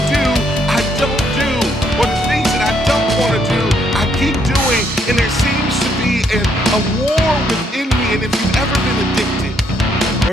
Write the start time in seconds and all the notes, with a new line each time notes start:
Already playing: G2 D3 G3 B3 D4 G4 E5
0.14 G1 G2 D3 G3 E5, kick, ride
0.25 kick
0.34 G1 G2 D3 D5, kick, ride
0.56 G1 G2 D3, ride
0.77 G1 G2 D3, snare, ride
0.98 C#1 G2 D3 G3 B3 D4 G4 A4, ride
1.19 D1 D2 A2 D3 F#3 A3 D4 B4, kick, ride
1.40 D1 D2 A2 C#5, ride
1.60 D1 D2 A2 B4, snare, ride
1.82 D1 D2 A2 D3 D5, kick, ride
1.92 kick
2.03 D1 D2 A2 F#5, kick, ride
2.14 snare
2.24 D1 D2 A2, ride
2.45 D1 D2 A2 F#5, snare, ride
2.66 D1 D2 A2 D3 F#3 A3 D4 E5, ride
2.86 A1 A2 E3 A3 D4 E4 A4, kick, snare
3.08 A1 A2 E3, snare
3.19 snare
3.28 A1 A2 E3 D5, high tom
3.50 A1 A2 E3 A3 B4, high tom
3.60 mid tom
3.70 F#1 F#2 C#3 F#3 A#3 C#4 F#4 A#4, kick, mid tom
3.92 F#1 F#2 C#3, mid tom
4.02 mid tom
4.12 F#1 F#2 C#3, mid tom
4.34 A#1 F#2 C#3, floor tom
4.45 floor tom
4.55 B0 B1 F#2 B2, kick, crash
4.76 B0 B1 F#2
4.97 snare, crash
5.07 B0 B1 F#2
5.18 C#1 C#2 G#2 C#3, kick
5.39 B0 B1 F#2 B2, kick, crash
5.81 snare, crash
6.04 B0 B1 F#2
6.24 kick, crash
6.34 B0 B1 F#2
6.44 D1 D2 A2, kick
6.54 B0 B1 F#2
6.65 E1 E2 B2, snare, crash
6.75 B0 B1 F#2
6.86 B0 B1 F#2
7.08 crash
7.18 B0 B1 F#2 B2, kick
7.48 A1 A2 E3, snare, crash
7.91 B0 B1 F#2 B2, kick, crash
8.12 B0 B1 F#2
8.33 snare, crash
8.43 B0 B1 F#2
8.54 C#1 C#2 G#2 C#3, kick
8.74 B0 B1 F#2 B2, kick, crash
9.17 snare, crash
9.38 B0 B1 F#2
9.59 kick, crash
9.69 B0 B1 F#2
9.79 D1 D2 A2, kick
9.89 B0 B1 F#2
9.99 E2 B2, snare, crash
10.04 E1
10.10 B0 B1 F#2
10.21 G1 G2 D3 G3, kick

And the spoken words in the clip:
do, I don't do. Or the things that I don't want to do, I keep doing. And there seems to be an, a war within me. And if you've ever been addicted, or